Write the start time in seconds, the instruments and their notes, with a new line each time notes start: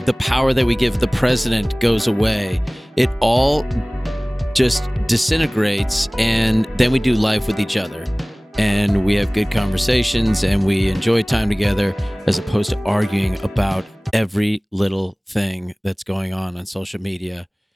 Already playing: string section D3 G3 B3 F#4
0.24 sub bass E1, string section D3 G3 B3 E4, horn section G3 D4 E4 G4, kick, closed hi-hat
0.60 sub bass E1, string section D3 G3 B3 E4, upright piano B4, kick, closed hi-hat
0.81 snare
0.95 kick, closed hi-hat
1.16 sub bass D1
1.29 upright piano A4, snare, closed hi-hat
1.63 upright piano G4, kick, closed hi-hat
1.82 sub bass E1, string section D3 G3 B3 E4
1.98 horn section G3 D4 E4 G4, closed hi-hat
2.20 kick
2.33 closed hi-hat
2.52 sub bass A1, kick
2.67 snare, closed hi-hat
3.02 sub bass D1, horn section G3 D4 E4 G4, kick, closed hi-hat
3.36 sub bass E1, string section D3 G3 B3 F#4, upright piano E5, kick, closed hi-hat
3.71 kick, closed hi-hat
3.92 sub bass F#1
4.05 upright piano D5, snare, closed hi-hat
4.39 upright piano D5, kick, closed hi-hat
4.59 sub bass G1, string section D3 G3 B3 F#4
4.74 horn section F#3 B3 D4 F#4, closed hi-hat
4.96 kick
5.09 closed hi-hat
5.28 sub bass F#1, string section D3 G3 B3 F#4, kick
5.43 snare, closed hi-hat
5.77 sub bass E1, string section D3 G3 B3 E4, horn section G3 D4 E4 G4, kick, closed hi-hat
6.11 sub bass E1, string section D3 G3 B3 E4, upright piano B4, closed hi-hat
6.33 snare
6.47 closed hi-hat
6.68 sub bass D1
6.81 upright piano A4, snare, closed hi-hat
7.15 upright piano G4, closed hi-hat
7.34 sub bass E1, string section D3 G3 B3 E4
7.50 horn section G3 D4 E4 G4, closed hi-hat
7.85 closed hi-hat
8.06 sub bass A1, closed hi-hat
8.19 snare, closed hi-hat
8.53 sub bass D1, horn section G3 D4 E4 G4, open hi-hat
8.88 sub bass E1, string section D3 G3 B3 F#4, upright piano E5, kick, closed hi-hat, shaker
9.23 kick, closed hi-hat, shaker
9.43 sub bass F#1, shaker
9.57 upright piano D5, snare, closed hi-hat, shaker
9.91 upright piano D5, kick, closed hi-hat, shaker
10.10 sub bass G1, string section D3 G3 B3 F#4, shaker
10.26 horn section F#3 B3 D4 F#4, closed hi-hat, shaker
10.48 kick
10.61 closed hi-hat, shaker
10.79 sub bass F#1, string section D3 G3 B3 F#4, kick
10.95 snare, closed hi-hat, shaker
11.28 sub bass E1, string section D3 G3 B3 E4, horn section G3 D4 E4 G4, kick, closed hi-hat, shaker
11.63 string section D3 G3 B3 E4, upright piano B4, kick, closed hi-hat, shaker
11.85 snare
11.98 kick, closed hi-hat, shaker
12.19 shaker
12.33 upright piano A4, snare, closed hi-hat, shaker
12.67 upright piano G4, kick, closed hi-hat, shaker
12.86 string section D3 G3 B3 E4, shaker
13.02 horn section G3 D4 E4 G4, closed hi-hat, shaker
13.24 kick
13.37 closed hi-hat, shaker
13.56 kick
13.71 snare, closed hi-hat, shaker
14.06 horn section G3 D4 E4 G4, kick, closed hi-hat, shaker